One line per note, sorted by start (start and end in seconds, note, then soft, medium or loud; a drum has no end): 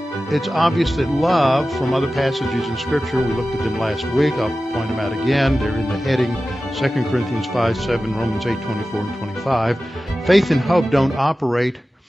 0.00 0.26 D4 medium
0.00 0.85 D5 soft
0.00 0.82 B5 soft
0.12 0.19 G2 medium
0.12 0.19 G4 soft
0.12 0.18 B4 soft
0.26 0.33 G2 soft
0.26 0.84 B3 medium
0.26 0.33 G4 soft
0.26 0.33 A4 soft
0.41 0.48 G2 soft
0.41 0.47 G4 soft
0.41 0.47 B4 soft
0.55 0.62 G2 medium
0.55 0.61 G4 soft
0.55 0.61 B4 soft
0.70 0.76 G2 soft
0.70 0.76 G4 soft
0.70 0.76 A4 soft
0.85 0.99 E1 soft
0.85 0.91 E2 medium
0.85 1.72 E4 medium
0.85 0.91 G4 soft
0.85 0.91 B4 medium
0.85 6.59 G5 soft
0.85 5.43 B5 soft
0.85 taiko soft
1.00 1.05 E2 soft
1.00 1.06 G4 soft
1.00 1.06 A4 soft
1.28 1.34 E2 medium
1.28 1.34 G4 medium
1.28 1.35 B4 soft
1.43 1.50 E2 soft
1.43 1.49 G4 soft
1.43 1.49 A4 soft
1.57 1.63 E2 soft
1.57 1.64 G4 soft
1.57 1.64 B4 soft
1.72 1.78 E2 medium
1.72 2.01 F#4 medium
1.72 1.78 G4 medium
1.72 1.78 B4 medium
1.86 1.92 E2 soft
1.86 1.92 G4 soft
1.86 1.92 A4 soft
2.01 2.07 E2 medium
2.01 2.72 G4 medium
2.01 2.07 G4 soft
2.01 2.07 B4 soft
2.16 2.21 E2 soft
2.16 2.22 G4 soft
2.16 2.22 A4 soft
2.44 2.50 E2 medium
2.44 2.51 G4 soft
2.44 2.51 B4 medium
2.58 2.64 E2 soft
2.58 2.65 G4 soft
2.58 2.65 A4 soft
2.72 2.78 E2 soft
2.72 2.79 G4 soft
2.72 2.80 B4 soft
2.86 2.92 E2 medium
2.86 2.93 G4 soft
2.86 3.17 A4 medium
2.86 2.93 B4 soft
3.02 3.08 E2 soft
3.02 3.08 G4 soft
3.02 3.08 A4 soft
3.15 3.30 E1 medium
3.15 3.22 E2 medium
3.15 3.22 G4 medium
3.15 4.01 G4 medium
3.15 3.21 B4 medium
3.30 3.37 E2 soft
3.30 3.36 G4 soft
3.30 3.36 A4 soft
3.59 3.65 E2 medium
3.59 3.65 G4 soft
3.59 3.65 B4 medium
3.74 3.80 E2 soft
3.74 3.79 G4 soft
3.74 3.80 A4 soft
3.88 3.94 E2 soft
3.88 3.94 G4 soft
3.88 3.94 B4 soft
4.02 4.08 E2 soft
4.02 4.31 F#4 medium
4.02 4.09 G4 soft
4.02 4.08 B4 medium
4.16 4.23 E2 soft
4.16 4.22 G4 soft
4.16 4.22 A4 soft
4.30 4.37 E2 medium
4.30 5.45 E4 medium
4.30 4.36 G4 soft
4.30 4.36 B4 soft
4.45 4.52 E2 soft
4.45 4.51 G4 soft
4.45 4.51 A4 soft
4.74 4.80 E2 soft
4.74 4.80 G4 soft
4.74 4.80 B4 soft
4.89 4.94 E2 soft
4.89 4.95 G4 soft
4.89 4.95 A4 soft
5.03 5.09 E2 soft
5.03 5.09 G4 soft
5.03 5.09 B4 soft
5.17 5.23 E2 medium
5.17 5.24 G4 soft
5.17 5.23 B4 soft
5.32 5.38 E2 soft
5.32 5.38 G4 soft
5.32 5.38 A4 soft
5.46 5.60 F#1 soft
5.46 5.52 F#2 medium
5.46 6.04 D4 medium
5.46 5.52 A4 medium
5.46 5.52 D5 medium
5.46 7.74 A5 soft
5.46 taiko soft
5.61 5.67 F#2 soft
5.61 5.67 A4 soft
5.61 5.67 C5 soft
5.89 5.96 F#2 soft
5.89 5.95 A4 soft
5.89 5.95 D5 soft
6.04 6.11 F#2 soft
6.04 6.34 C4 soft
6.04 6.10 A4 soft
6.04 6.10 C5 soft
6.18 6.25 F#2 soft
6.18 6.24 A4 soft
6.18 6.24 D5 soft
6.33 6.40 F#2 soft
6.33 6.48 B3 soft
6.33 6.39 A4 soft
6.33 6.39 D5 soft
6.33 taiko soft
6.47 6.54 F#2 soft
6.47 6.63 C4 soft
6.47 6.53 A4 soft
6.47 6.53 C5 soft
6.61 6.68 F#2 soft
6.61 7.47 D4 soft
6.61 6.67 A4 soft
6.61 6.67 D5 soft
6.61 7.78 F#5 soft
6.75 6.83 F#2 soft
6.75 6.81 A4 soft
6.75 6.81 C5 soft
7.04 7.11 F#2 soft
7.04 7.10 A4 soft
7.04 7.10 D5 soft
7.19 7.26 F#2 soft
7.19 7.26 A4 soft
7.19 7.25 C5 soft
7.34 7.41 F#2 soft
7.34 7.40 A4 soft
7.34 7.40 D5 soft
7.48 7.55 F#2 soft
7.48 7.78 F#3 soft
7.48 7.54 A4 soft
7.48 7.54 D5 soft
7.63 7.69 F#2 soft
7.63 7.69 A4 soft
7.63 7.69 C5 soft
7.77 7.91 E1 soft
7.77 7.84 E2 soft
7.77 9.51 G3 soft
7.77 7.84 G4 soft
7.77 7.83 B4 soft
7.77 9.89 G5 soft
7.77 9.89 B5 soft
7.92 7.99 E2 soft
7.92 7.98 G4 soft
7.92 7.98 A4 soft
8.20 8.27 E2 soft
8.20 8.26 G4 soft
8.20 8.26 B4 soft
8.34 8.41 E2 soft
8.34 8.40 G4 soft
8.34 8.41 A4 soft
8.49 8.55 E2 soft
8.49 8.55 G4 soft
8.49 8.55 B4 soft
8.63 8.70 E2 soft
8.63 8.70 G4 soft
8.63 8.69 B4 soft
8.78 8.84 E2 soft
8.78 8.84 G4 soft
8.78 8.84 A4 soft
8.92 8.98 E2 soft
8.92 8.99 G4 soft
8.92 8.99 B4 soft
9.07 9.13 E2 soft
9.07 9.13 G4 soft
9.07 9.13 A4 soft
9.36 9.42 E2 soft
9.36 9.42 G4 soft
9.36 9.42 B4 soft
9.51 9.57 E2 soft
9.51 9.57 G4 soft
9.51 9.57 A4 soft
9.66 9.72 E2 soft
9.66 9.72 G4 soft
9.66 9.71 B4 soft
9.80 9.86 E2 soft
9.80 9.86 G4 soft
9.80 9.86 B4 soft
9.94 10.00 E2 soft
9.94 10.01 G4 soft
9.94 10.01 A4 soft
10.07 10.14 E2 soft
10.07 10.63 B3 medium
10.07 10.29 B3 soft
10.07 10.29 G4 soft
10.07 10.15 G4 soft
10.07 10.14 B4 soft
10.07 10.13 E5 soft
10.07 taiko soft
10.23 10.29 E2 soft
10.23 10.30 G4 soft
10.23 10.30 A4 soft
10.23 10.29 D5 soft
10.52 10.58 E2 soft
10.52 10.58 G4 soft
10.52 10.58 B4 soft
10.52 10.58 E5 soft
10.66 10.72 E2 soft
10.66 10.95 A3 soft
10.66 10.73 G4 soft
10.66 10.72 A4 soft
10.66 10.72 D5 soft
10.81 10.87 E2 soft
10.81 10.87 G4 soft
10.81 10.87 B4 soft
10.81 10.87 E5 soft
10.96 11.01 E2 soft
10.96 11.10 G3 soft
10.96 11.01 G4 soft
10.96 11.01 B4 soft
10.96 11.02 E5 soft
11.10 11.16 E2 soft
11.10 11.19 A3 soft
11.10 11.16 G4 soft
11.10 11.17 A4 soft
11.10 11.17 D5 soft